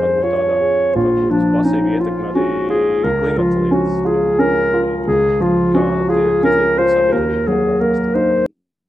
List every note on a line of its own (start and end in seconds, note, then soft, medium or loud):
0.00 0.92 F2 soft
0.00 0.98 F3 soft
0.00 0.98 C#4 soft
0.00 0.45 G#4 soft
0.00 0.24 C5 soft
0.23 0.82 F4 soft
0.23 0.97 C#5 medium
0.60 0.96 G#4 soft
0.95 3.00 A#1 soft
0.95 1.32 F4 soft
1.30 1.86 F3 soft
1.30 1.66 D4 soft
1.65 2.21 C#4 soft
1.65 2.02 D#4 soft
2.00 2.56 F4 soft
2.00 2.36 F4 soft
2.35 2.90 C#4 soft
2.35 2.70 F#4 medium
2.70 3.04 F4 soft
2.70 3.05 G#4 medium
3.04 5.03 C#2 soft
3.04 3.39 A#4 soft
3.38 3.92 F3 soft
3.38 3.74 F4 soft
3.71 4.25 C#4 soft
3.71 4.08 F#4 medium
4.05 4.60 F4 soft
4.05 4.42 G#4 medium
4.39 4.93 C#4 soft
4.39 4.84 A#4 medium
4.73 5.07 F4 soft
5.07 7.08 C#2 soft
5.07 5.43 G#4 medium
5.40 5.95 F3 soft
5.40 5.76 F4 medium
5.74 6.29 C#4 soft
5.74 6.11 F#4 medium
6.09 6.64 F4 soft
6.09 6.44 G#4 medium
6.43 6.98 C#4 soft
6.43 6.80 A#4 medium
6.78 7.12 F4 soft
6.78 7.14 C5 medium
7.12 8.46 D#2 soft
7.12 7.49 A#4 medium
7.47 8.01 F#3 soft
7.47 7.82 G#4 medium
7.81 8.36 A#3 soft
7.81 8.17 A#4 medium
8.15 8.46 D#4 soft
8.15 8.46 C5 medium